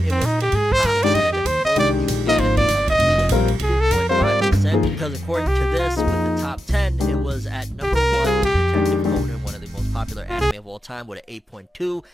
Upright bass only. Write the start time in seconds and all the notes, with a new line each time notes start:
Already playing: F2
0.21 A#2
0.53 G#2
0.84 G2
1.14 F2
1.45 D#2
1.64 muted upright bass stroke
1.76 C2
2.07 A#1
2.38 G#1
2.68 G1
2.99 F1
3.29 A#1
3.60 C2
3.91 F2
4.21 G#2
4.52 G2
4.84 F2
5.45 C2
6.07 F2
6.57 muted upright bass stroke
6.69 C2
7.30 G#1
7.71 A#1
7.81 C2
7.92 C2
8.54 F2
9.16 C2
9.46 E2
9.77 G#1
10.08 F#1
10.39 C2